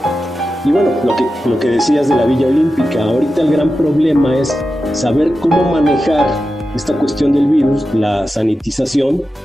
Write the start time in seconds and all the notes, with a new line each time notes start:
0.04 F2 C5 G#5
0.39 G5
0.75 G#3 C4 F4 F5
1.10 A#5
1.44 G#3 C4 F4
1.79 G#5
2.11 F2 C#5 G#5
2.79 F3 C#4 D#4 G#4 D#5
3.47 F3 C#4 D#4
4.15 D#2
4.49 C5 D#5
4.82 G#3 C4 D#4
5.51 D#2 C#5 G#5
5.86 G5
6.19 G#2 C5 G#5
6.90 G#3 C4 D#4
7.62 G#3 C4 D#4